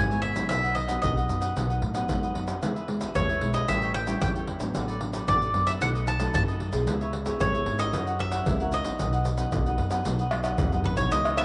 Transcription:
Already playing: G#1 G#2 G#5
0.10 G#3 B3 E4 B4 C#5 E5, pandeiro, shaker
0.22 E4 B4 C#5 E5, pandeiro
0.35 C#2 F#3 B3 D#4, pandeiro, shaker, surdo
0.49 B1 B2 F#4 B4 D#5 E5 F#5, pandeiro, shaker, surdo
0.63 B4 D#5 F#5, pandeiro, shaker
0.75 D#5, muted cavaquinho stroke, pandeiro
0.88 F#3 B3 D#4 B4 D#5 F#5, pandeiro, shaker, surdo
1.02 B1 F#4 B4 D#5 F#5, pandeiro, shaker, surdo
1.16 B4 D#5 F#5, pandeiro, shaker
1.29 F#2 F#3 B3 D#4, pandeiro, shaker
1.41 B4 D#5 F#5, pandeiro, shaker, surdo
1.55 B1 B2 F#3 B3 D#4 F#4 B4 D#5 F#5, pandeiro, shaker, surdo
1.69 B4 D#5 F#5, pandeiro, shaker
1.82 A2, muted cavaquinho stroke, pandeiro
1.94 F#3 B3 D#4 B4 D#5 F#5, pandeiro, shaker, surdo
2.09 G#2 F#3 F#4 B4 D#5 F#5, pandeiro, shaker, surdo
2.23 B4 D#5 F#5, pandeiro, shaker
2.34 F#2 F#3 B3 D#4 F#4 B4 D#5 F#5, pandeiro
2.48 pandeiro, shaker, surdo
2.62 E2 E3 G#3 B3 E4 G#4 B4 E5, pandeiro, shaker, surdo
2.76 G#4 B4 E5, pandeiro, shaker
2.88 G#3 B3 E4, muted cavaquinho stroke, pandeiro
3.01 G#4 B4 E5, pandeiro, shaker, surdo
3.15 E2 B2 G#3 B3 E4 G#4 B4 C#5 E5, pandeiro, shaker, surdo
3.29 G#4 B4 E5, pandeiro, shaker
3.41 B1 G#3 B3 E4, pandeiro
3.54 G#4 B4 D#5 E5, pandeiro, shaker, surdo
3.68 A1 A2 G3 C#4 E4 A4 C#5 E5 G5, pandeiro, shaker, surdo
3.82 A4 C#5 G5, pandeiro, shaker
3.94 G5, pandeiro
4.07 G3 C#4 E4 A4 C#5 G5, pandeiro, shaker, surdo
4.21 E2 E3 E4 A4 C#5 G5, pandeiro, shaker, surdo
4.35 A4 C#5 G5, pandeiro, shaker
4.47 E4 A4 C#5 G5, pandeiro
4.60 A2 F#3 B3 D4, pandeiro, shaker, surdo
4.74 A1 A2 F#4 A4 B4 D5, pandeiro, shaker, surdo
4.88 A4 B4 D5, pandeiro, shaker
5.01 F#3 B3 D4, muted cavaquinho stroke, pandeiro
5.13 A4 B4 D5, pandeiro, shaker, surdo
5.27 A1 A2 F#4 A4 B4 D5, pandeiro, shaker, surdo
5.41 A4 B4 D5, pandeiro, shaker
5.54 F#2 F#3 B3 D4, pandeiro
5.66 A4 B4 D5 E5, pandeiro, shaker, surdo
5.80 B1 B2 F#3 A3 D#4 A4 B4 D#5 F#5, pandeiro, shaker, surdo
5.94 A4 B4 D#5, pandeiro, shaker
6.06 A5, muted cavaquinho stroke, pandeiro, shaker
6.19 F#3 A3 D#4 A4 B4 D#5, pandeiro, shaker, surdo
6.34 F#2 D#4 A4 B4 D#5 A5, pandeiro, shaker, surdo
6.48 A4 B4 D#5, pandeiro, shaker
6.59 D#4 A4 B4 D#5, pandeiro
6.72 B1 B3 E4 G#4, pandeiro, shaker, surdo
6.87 C#2 C#3 E4 B4 C#5 E5, pandeiro, shaker, surdo
7.01 B4 C#5 E5, pandeiro, shaker
7.13 muted cavaquinho stroke, pandeiro
7.25 B3 E4 G#4 B4 C#5 E5, pandeiro, shaker, surdo
7.40 C#2 G#2 E4 B4 C#5 E5, pandeiro, shaker, surdo
7.53 B3 E4 G#4 B4 C#5 E5, pandeiro, shaker
7.66 G#1, pandeiro
7.78 C#4 E4 A#4 B4 C#5 D#5 E5, pandeiro, shaker, surdo
7.93 F#2 F#3 E4 A#4 C#5 F#5, pandeiro, shaker, surdo
8.07 A#4 C#5 F#5, pandeiro, shaker
8.19 C#4 E4 A#4 E5, muted cavaquinho stroke, pandeiro, surdo
8.31 A#4 C#5 F#5, pandeiro, shaker, surdo
8.46 C#2 C#3 E4 A#4 C#5 F#5, pandeiro, shaker, surdo
8.60 C#4 E4 A#4 C#5 F#5, pandeiro, shaker
8.72 E4 A#4 C#5 D#5 F#5, pandeiro, shaker
8.85 F#3 B3 D#4, pandeiro, shaker, surdo
8.99 B1 B2 F#4 B4 D#5 F#5, pandeiro, shaker, surdo
9.12 B4 D#5 F#5, pandeiro, shaker
9.25 muted cavaquinho stroke, pandeiro, shaker
9.37 F#3 B3 D#4 B4 D#5 F#5, pandeiro, shaker, surdo
9.52 B1 F#2 F#4 B4 D#5 F#5, pandeiro, shaker, surdo
9.66 F#3 B3 D#4 B4 D#5 F#5, pandeiro, shaker
9.78 F#2, pandeiro
9.90 F#3 B3 D#4 B4 D#5 F#5, pandeiro, shaker, surdo
10.05 B1 B2 F#3 B3 D#4 F#4 B4 D#5 F#5, pandeiro, shaker, surdo
10.19 B4 D#5 F#5, pandeiro, shaker
10.31 F#3 B3 D#4, pandeiro, tamborim
10.43 B4 D#5 F#5, pandeiro, tamborim, shaker, surdo
10.58 F#2 F#4 B4 D#5 F#5, surdo, pandeiro, shaker
10.72 F#3 B3 D#4 B4 D#5 F#5, surdo, pandeiro, shaker
10.84 F#4 B4 D#5 F#5, pandeiro, surdo
10.97 B1 E3 B3 D#4 C#5, pandeiro, shaker, surdo
11.11 C#2 C#3 E4 B4 C#5 D#5 E5, pandeiro, shaker, surdo
11.24 B4 C#5 E5, pandeiro, tamborim, shaker
11.37 E3 B3 D#4 E5, muted cavaquinho stroke, pandeiro, tamborim, shaker

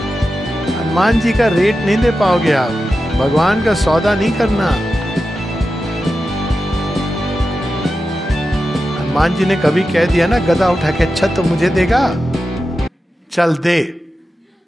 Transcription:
Already playing: G3 A3 D4 G4 B4 D5
0.00 G1 G3 B3 D4 G4, closed hi-hat
0.11 closed hi-hat
0.22 G1, kick, closed hi-hat, tambourine
0.34 closed hi-hat
0.45 B1 G3 B3 D4 G4, snare, closed hi-hat, tambourine
0.64 G2 D3 G5, closed hi-hat, tambourine
0.68 E2 G3 B3 D4 G4, snare
0.79 closed hi-hat
0.89 closed hi-hat, tambourine
1.01 closed hi-hat
1.09 D2 D3 F#3 A3 D4 F#4 D5 A5, kick, closed hi-hat, tambourine
1.14 D4 F#4
1.35 D2, kick, closed hi-hat, tambourine
1.43 A5
1.56 D2 D3 F#3 A3 D4 F#4, snare, closed hi-hat, tambourine
1.79 D2 A3 D4 F#4, closed hi-hat
1.91 closed hi-hat
1.98 F#5
2.02 D2, kick, closed hi-hat, tambourine
2.23 D2 A3 D4 F#4, snare, closed hi-hat, tambourine
2.32 G5
2.36 closed hi-hat
2.43 A2 D3 F#3 A3 D4 F#5, closed hi-hat, tambourine
2.47 F#4, snare
2.68 A2, closed hi-hat, tambourine
2.89 E1 E2 B2 E3 G3 B3 G4 E5, kick, closed hi-hat, tambourine
2.93 B3 E4 G4 E5
3.02 closed hi-hat
3.10 G5, closed hi-hat
3.14 E1, kick
3.24 closed hi-hat
3.36 E1 E3 G3 B3 E4 G4, snare, closed hi-hat, tambourine
3.48 closed hi-hat
3.58 E1 E3 G3 B3 E4 G4, closed hi-hat
3.70 closed hi-hat
3.81 E1, kick, closed hi-hat, tambourine
3.93 closed hi-hat
4.03 G1 E3 G3 B3 E4 G4, closed hi-hat, tambourine
4.22 E2 B2 E5, tambourine
4.26 D2 E3 G3 B3 E4 G4, snare, closed hi-hat
4.38 closed hi-hat
4.48 kick, closed hi-hat, tambourine
4.60 closed hi-hat
4.67 A2 A5, kick, tambourine, crash
4.71 A1 E3 A3 B3 E4 A4 E5
4.93 A1, kick, closed hi-hat, tambourine
5.02 A5
5.15 A1 E3 A3 B3 E4 A4, snare, closed hi-hat, tambourine
5.36 A1 A3 B3 E4 A4 E5, closed hi-hat
5.50 closed hi-hat
5.60 A1, kick, closed hi-hat, tambourine
5.82 A1 A3 B3 E4 A4, snare, closed hi-hat, tambourine
5.95 snare, closed hi-hat
6.03 E2 A2 E3 A3 A4 D5, snare, closed hi-hat, tambourine
6.07 B3 E4
6.26 G1 G2 D3 G3 B3 D4 G4 A4 D5, closed hi-hat, tambourine
6.49 G1 G2 D3 G3 B3 D4 G4 D5, kick, closed hi-hat, tambourine
6.61 closed hi-hat
6.72 G1, kick, closed hi-hat, tambourine
6.84 closed hi-hat
6.95 G1 G3 B3 D4 G4, snare, closed hi-hat, tambourine
7.07 closed hi-hat
7.17 G1 G3 B3 D4 G4, closed hi-hat
7.29 closed hi-hat
7.40 G1, kick, closed hi-hat, tambourine
7.51 closed hi-hat
7.62 B1 G3 B3 D4 G4, snare, closed hi-hat, tambourine
7.75 snare
7.84 E2 G2 D3 G3 B3 D4 G4 G5, snare, closed hi-hat, tambourine
7.96 closed hi-hat
8.07 closed hi-hat, tambourine
8.18 closed hi-hat
8.28 D2 D3 F#3 A3 D4 F#4 D5 A5, kick, closed hi-hat, tambourine
8.33 F#4
8.52 D2 D5, kick, closed hi-hat, tambourine
8.74 D2 D3 F#3 A3 D4 F#4, snare, closed hi-hat, tambourine
8.97 D2 A3 D4 F#4, closed hi-hat
9.08 closed hi-hat
9.20 D2 D5, kick, closed hi-hat, tambourine
9.41 D2 A3 D4 F#4 F#5, snare, closed hi-hat, tambourine
9.55 closed hi-hat
9.64 A2 D3 F#3 A3 D4 F#4, snare, closed hi-hat, tambourine
9.87 F#2, closed hi-hat, tambourine
10.08 E1 E2 B2 E3 G3 B3 E4 G4 E5, kick, closed hi-hat, tambourine
10.13 G4
10.21 closed hi-hat
10.32 E1, kick, closed hi-hat, tambourine
10.44 closed hi-hat
10.54 E1 E3 G3 B3 E4 G4, snare, closed hi-hat, tambourine
10.66 closed hi-hat
10.77 E1 E3 G3 B3 E4 G4, closed hi-hat, tambourine
10.88 closed hi-hat
10.99 E1, kick, closed hi-hat, tambourine
11.11 closed hi-hat
11.22 G1 E3 G3 B3 E4 G4, snare, closed hi-hat, tambourine
11.43 D2 E2 B2 E3 G3 B3 E4 G4, snare, closed hi-hat, tambourine
11.56 closed hi-hat
11.68 snare
11.78 floor tom
11.89 E1 E2 B2 E3 B3 E4 G4 E5, kick, crash
12.12 E1 E2 B2, ride
12.33 B1 B2 F#3 B3, snare, ride, tambourine
12.56 E1 E2 B2, ride
12.69 snare
12.78 C2 C3 G3 C4 G4 C5 G5, kick, ride

